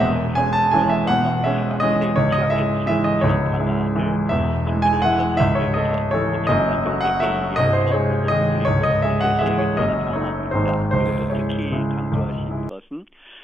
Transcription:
0.00 E1 E2 E5
0.35 G#3 C#4 G#5
0.53 A5
0.71 E3 G#3 C#4 G#5
0.89 E5
1.07 E1 E2 F#5
1.44 G#3 C#4 E5
1.80 E3 G#3 C#4 D#5
2.16 C#1 C#2 C#5
2.32 D#5
2.50 G#3 E4 E5
2.87 E3 G#3 E4 E5
3.04 D#5
3.21 C#1 C#2 C#5
3.59 G#3 E4
3.96 E3 G#3 E4
4.29 E1 E2 E5
4.66 G#3 E4
4.82 G#5
5.02 E3 G#3 E4 F#5
5.37 C#1 C#2 E5
5.55 C#5
5.74 A3 A4 D#5
6.11 E3 A3 A4 C#5
6.47 F#1 F#2 D#5
6.86 A3 F#4
7.01 F#5
7.20 F#3 A3 F#4 E5
7.56 C1 C2 D#5
7.73 C5
7.92 G#3 G#4 C#5
8.28 D#3 G#3 G#4 D#5
8.65 C#1 C#2 C#5
8.83 D#5
9.02 G#3 G#4 E5
9.21 F#5
9.39 E3 G#3 G#4 E5
9.58 C#5
9.77 F#1 F#2 D#5
10.13 A3 D#4 C#5
10.51 G#1 G#2 D#3 G#3 D#4 C5
10.91 C#1 C#2 C5
11.30 G#3 E4 C#5
11.71 C#3 G#3 E4
12.12 C#1 C#2
12.51 G#3 E4

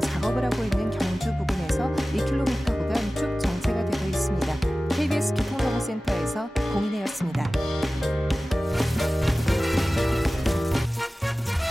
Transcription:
Already playing: D#3
0.03 D2, snare, closed hi-hat
0.22 A#1 D#4 F4 G4 D5, closed hi-hat
0.51 snare, closed hi-hat
0.71 G1 D#4 F4 G4 D5, kick, closed hi-hat
1.00 snare, closed hi-hat
1.20 D2 F5, closed hi-hat
1.49 G5, kick, snare, closed hi-hat
1.69 D#2 D#3 D4 G4 A#4 C5, kick, closed hi-hat
1.98 D2, snare, closed hi-hat
2.18 C2 D4 G4 A#4 C5, closed hi-hat
2.46 snare, closed hi-hat
2.66 D#2 D4 G4 A#4 D#5, kick, closed hi-hat
2.95 A#1, snare, closed hi-hat
3.16 G#1 D4 G4 A#4 D#5, closed hi-hat
3.44 kick, snare, closed hi-hat
3.64 F2 F4 G4 G#4 D#5, kick, closed hi-hat
3.92 D2, snare, closed hi-hat
4.13 C2 F4 G4 G#4 D5, closed hi-hat
4.41 snare, closed hi-hat
4.62 D#2 F4 G4 G#4 A#4, kick, closed hi-hat
4.90 F2, snare, closed hi-hat
5.10 G#2 F4 G4 G#4 D#5, closed hi-hat
5.38 kick, snare, closed hi-hat
5.59 A#1 A#2 D4 G#4 A#4 C5, kick, snare, crash
6.08 A#1 D4 G#4 A#4 D5, kick, snare
6.55 A#1 D4 G#4 A#4 D5, kick, snare, crash
7.06 snare
7.20 high tom
7.35 mid tom
7.45 floor tom
7.54 D#2 D#3 D#4 G4 A#4 D5, kick, crash
7.82 C2, snare, closed hi-hat
8.01 D2 D#4 G4 A#4 C5, closed hi-hat
8.30 kick, snare, closed hi-hat
8.50 F2 D#4 G4 A#4 D5, kick, closed hi-hat
8.79 D#2, snare, closed hi-hat
8.99 D#2 D#4 G4 A#4 D5, closed hi-hat
9.28 kick, snare, closed hi-hat
9.48 E2 E3 E4 G4 A#4 C5, kick, closed hi-hat
9.77 D2, snare, closed hi-hat
9.96 A#1 E4 G4 A#4 D5, closed hi-hat
10.25 C2, kick, snare, closed hi-hat
10.45 E2 E4 G4 A#4 D5, kick, closed hi-hat
10.74 D2, snare, closed hi-hat

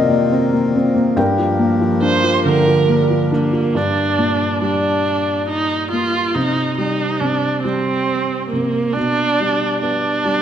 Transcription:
Already playing: F2 C3 D#3 A#3 C4 D#4 F4 A#4 C5 D5 D#5
0.10 A#3
0.31 C4
0.53 A#3
0.75 C4
0.95 A#3
1.16 G2 F3 D4 G4 A#4 G5
1.38 F3
1.59 A#3
1.81 F3
2.02 D4 C5
2.23 F3
2.46 D3 A#4
2.67 F3
2.89 A#3
3.10 F3
3.32 A#3 D4
3.52 F3
3.75 G2 D4
4.18 A#2
4.62 G3 D4
5.49 D#4
5.91 A#3 F4
6.35 C3 D#4
6.77 G3 D#4
7.20 C3 D4
7.63 G3 C4
8.49 C3 A#3
8.94 B2 D4
9.40 G3
9.81 B3 D4
10.25 G3

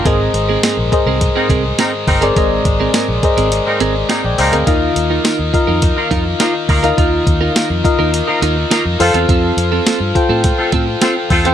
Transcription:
Already playing: F5 A#5
0.04 G#1 G#2 D#3 G#3 C4 G#4 A#4 C5 D#5, kick, closed hi-hat
0.33 G#1 D#3 G#3, muted clean electric guitar stroke, closed hi-hat
0.49 C4 G#4 A#4
0.63 C4 G#4 A#4, snare, closed hi-hat, tambourine
0.77 A#1, muted clean electric guitar stroke
0.92 G#4 A#4 C5 D#5, muted clean electric guitar stroke, kick, closed hi-hat
1.06 C2 C4 G#4 A#4
1.20 G#2 D#3 G#3, muted clean electric guitar stroke, kick, closed hi-hat
1.35 A#3 C4 D#4 G#4 A#4
1.49 C2 C4 G#4 A#4, kick, closed hi-hat
1.64 muted clean electric guitar stroke
1.78 G#2 D#3 G#3 A#3 C4 D#4 G#4 A#4, snare, closed hi-hat, tambourine
1.93 muted clean electric guitar stroke
2.07 G1 A#3 C4 D#4 A#4, muted clean electric guitar stroke, kick, open hi-hat
2.21 C4 G#4 A#4 C5 D5, closed hi-hat
2.36 G#1 G#2 D#3 G#3 C4 G#4 A#4 C5 D#5, kick, closed hi-hat
2.65 G#1 D#3 G#3, muted clean electric guitar stroke, kick, closed hi-hat
2.80 C4 G#4 A#4
2.94 C4 G#4 A#4, snare, closed hi-hat, tambourine
3.08 A#1, muted clean electric guitar stroke
3.23 G#4 A#4 C5 D#5, muted clean electric guitar stroke, kick, closed hi-hat
3.37 G#1 C4 G#4 A#4, closed hi-hat
3.52 G#2 D#3 G#3, closed hi-hat
3.66 A#3 C4 D#4 A#4, muted clean electric guitar stroke
3.80 G#1 C4 G#4 A#4, closed hi-hat
3.95 muted clean electric guitar stroke
4.09 G#2 D#3 G#3 A#3 C4 D#4 G#4 A#4 D#5 G#5, snare, closed hi-hat, tambourine
4.24 A#1 D5 G5, muted clean electric guitar stroke
4.38 C#2 A#3 C4 D#4 A#4 C5 F5, muted clean electric guitar stroke, open hi-hat
4.52 D2 C4 G#4 A#4 D#5, closed hi-hat
4.67 D#2 D#3 A#3 D#4 F4 A#4 D#5 F5, kick, closed hi-hat
4.95 D#2, muted clean electric guitar stroke, closed hi-hat
5.10 D#4 F4 A#4
5.24 D#4 F4 A#4, snare, closed hi-hat, tambourine
5.39 D#2, muted clean electric guitar stroke
5.53 F4 A#4 D#5 F5, muted clean electric guitar stroke, kick, closed hi-hat
5.67 F2 D#4 F4 A#4
5.82 D#3 A#3 D#4, kick, closed hi-hat
5.97 A#3 D#4 F4 A#4, muted clean electric guitar stroke
6.11 F2 D#4 F4 A#4, kick, closed hi-hat
6.25 muted clean electric guitar stroke
6.39 D#3 A#3 D#4 F4 A#4, snare, closed hi-hat, tambourine
6.54 muted clean electric guitar stroke
6.69 D2 A#3 D#4 F4 A#4, muted clean electric guitar stroke, kick, open hi-hat
6.83 D#4 F4 A#4 D#5 F5, closed hi-hat
6.97 D#2 D#3 A#3 D#4 F4 A#4 D#5 F5, kick, closed hi-hat
7.26 D#2, muted clean electric guitar stroke, kick, closed hi-hat
7.41 D#4 F4 A#4
7.55 D#4 F4 A#4, snare, closed hi-hat, tambourine
7.70 F2
7.84 F4 A#4 D#5 F5, muted clean electric guitar stroke, kick, closed hi-hat
7.99 D#2 D#4 F4 A#4
8.12 D#3 A#3 D#4, closed hi-hat
8.28 A#3 D#4 F4 A#4, muted clean electric guitar stroke
8.42 D#2 D#4 F4 A#4, closed hi-hat
8.56 muted clean electric guitar stroke
8.70 D#3 A#3 D#4 F4 A#4, snare, closed hi-hat, tambourine
8.85 F2, muted clean electric guitar stroke
8.98 F2 F3 A3 C4 F4 A4 C5 F5, muted clean electric guitar stroke, open hi-hat
9.14 E2 C4 F4 A4, closed hi-hat
9.29 F2 C4 F4 A4, kick, closed hi-hat
9.57 F2, muted clean electric guitar stroke, closed hi-hat
9.72 C4 F4 A4
9.86 C4 F4 A4, snare, closed hi-hat, tambourine
10.00 G2, muted clean electric guitar stroke
10.15 F4 A4 C5 G5, muted clean electric guitar stroke, kick, closed hi-hat
10.29 A2 C4 F4 A4
10.43 F3 C4 F4, kick, closed hi-hat
10.59 A3 C4 F4 A4, muted clean electric guitar stroke
10.72 A2 C4 F4 A4, kick, closed hi-hat
10.88 muted clean electric guitar stroke
11.01 F3 A3 C4 F4 A4, snare, closed hi-hat, tambourine
11.17 muted clean electric guitar stroke
11.30 E2 A3 C4 F4 A4, muted clean electric guitar stroke, kick, open hi-hat
11.45 C4 F4 A4 C5 G5, closed hi-hat

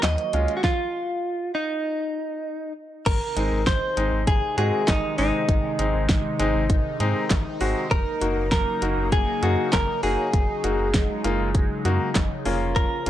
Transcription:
Already playing: D#3 F#3 A#3 F#4
0.03 D#2 D#5, snare, clap, closed hi-hat
0.18 closed hi-hat
0.33 C#2 G#3 C#4 F4, closed hi-hat
0.48 closed hi-hat
0.57 F#4
0.64 F4, kick, snare
1.55 D#4
3.06 G#1 C3 D#3 G#3 D#4 A#4, kick, closed hi-hat, crash
3.36 G#1 G#3 C4 D#4, closed hi-hat
3.52 G#1
3.67 G#1 C5, kick, snare, closed hi-hat
3.97 G#1 G#3 C4 D#4, closed hi-hat
4.12 G#1
4.27 G#1 G#4, kick, closed hi-hat
4.58 G#2 G#3 C4 F#4 G#4, closed hi-hat
4.88 G#1 D#4, kick, snare, clap, closed hi-hat
5.18 G#1 G#3 C4 D#4, open hi-hat
5.49 G#1, kick, closed hi-hat
5.79 G#1 G#3 C4 D#4, closed hi-hat
5.94 G#1
6.09 G#1, kick, snare, closed hi-hat
6.39 G#1 G#3 C4 D#4, closed hi-hat
6.55 G#1
6.70 G#1, kick, closed hi-hat
7.00 G#2 G#3 C4 D#4, closed hi-hat
7.30 G#1, kick, snare, clap, closed hi-hat
7.61 G#1 G#3 C4 F#4, open hi-hat
7.91 F#1 C#3 F#3 A#3 A#4, kick, closed hi-hat
8.21 F#1 A#3 D#4 F#4, closed hi-hat
8.36 F#1
8.52 F#1 A#4, kick, snare, closed hi-hat
8.82 F#1 A#3 D#4 F#4, closed hi-hat
8.97 F#1
9.12 F#1 G#4, kick, closed hi-hat
9.42 F#2 A#3 D#4 F#4 G#4, closed hi-hat
9.73 F#1 A#4, kick, snare, clap, closed hi-hat
10.03 F#1 A#3 D#4 F#4 G#4, open hi-hat
10.33 F#1 G#3, kick, closed hi-hat
10.64 F#1 A#3 D#4 F#4, closed hi-hat
10.79 F#1
10.94 F#1, kick, snare, closed hi-hat
11.24 F#1 A#3 D#4 F4, closed hi-hat
11.39 F#1
11.55 F#1, kick, closed hi-hat
11.85 F#2 A#3 D#4 F#4, closed hi-hat
12.15 F#1, kick, snare, clap, closed hi-hat
12.45 F1 F3 A#3 C#4 F4, open hi-hat
12.76 A#4, kick, closed hi-hat
13.06 F1 A#3 C#4 F4, closed hi-hat

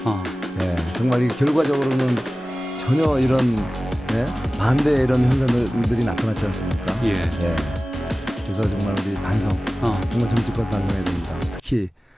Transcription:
Already playing: F#3 C#4 F#4 F#5, riser
0.08 closed hi-hat
0.26 snare, closed hi-hat
0.43 snare, closed hi-hat
0.52 closed hi-hat
0.60 snare, closed hi-hat
0.78 snare, closed hi-hat
0.86 snare, closed hi-hat
0.95 snare, closed hi-hat
1.13 snare, closed hi-hat
1.30 snare, closed hi-hat
1.48 snare, closed hi-hat
1.56 snare, closed hi-hat
1.65 snare, closed hi-hat
1.74 snare
1.83 snare, closed hi-hat
1.91 snare, closed hi-hat
2.00 snare, closed hi-hat
2.09 snare
2.18 snare, closed hi-hat
2.26 snare, closed hi-hat
2.35 reverse cymbal
3.05 F#1 F#3 C#4 G#4, kick, closed hi-hat, crash, impact
3.20 F#5, closed hi-hat
3.40 snare, closed hi-hat
3.54 F#1 F#4, closed hi-hat
3.74 closed hi-hat
3.92 F#1, kick, closed hi-hat
4.09 snare, closed hi-hat
4.26 snare, closed hi-hat
4.36 snare
4.44 E1, kick, closed hi-hat
4.53 snare
4.62 F#1, closed hi-hat
4.79 snare, closed hi-hat
4.88 snare
4.96 F#1, kick, closed hi-hat
5.14 closed hi-hat
5.31 kick, snare, closed hi-hat
5.40 closed hi-hat
5.49 snare, closed hi-hat
5.58 kick, snare
5.66 closed hi-hat
5.84 F#1 C#5, kick, closed hi-hat
6.00 E5, closed hi-hat
6.18 snare, closed hi-hat
6.36 F#1, snare, closed hi-hat
6.54 closed hi-hat
6.71 F#1, kick, closed hi-hat
6.88 snare, closed hi-hat
7.06 snare, closed hi-hat
7.15 snare
7.23 E1, kick, closed hi-hat
7.32 snare
7.40 F#1, closed hi-hat
7.58 snare, closed hi-hat
7.67 snare
7.76 kick, closed hi-hat
7.93 E1, closed hi-hat
8.11 kick, snare, closed hi-hat
8.19 snare
8.28 snare, closed hi-hat
8.36 kick, snare, closed hi-hat
8.45 snare, closed hi-hat
8.54 closed hi-hat
8.63 F#1 G#4, kick, closed hi-hat
8.79 F#5, closed hi-hat
8.98 snare, closed hi-hat
9.15 F#1, closed hi-hat
9.33 closed hi-hat
9.50 F#1, kick, closed hi-hat
9.67 snare, closed hi-hat
9.85 snare, closed hi-hat
9.94 snare
10.02 E1, kick, closed hi-hat
10.11 snare
10.20 F#1, closed hi-hat
10.37 snare, closed hi-hat
10.46 snare
10.55 F#1, kick, closed hi-hat
10.72 closed hi-hat
10.90 kick, snare, closed hi-hat
10.98 closed hi-hat
11.06 snare, closed hi-hat
11.16 F1, kick, snare
11.25 closed hi-hat
11.42 F#1 F#4, kick, closed hi-hat

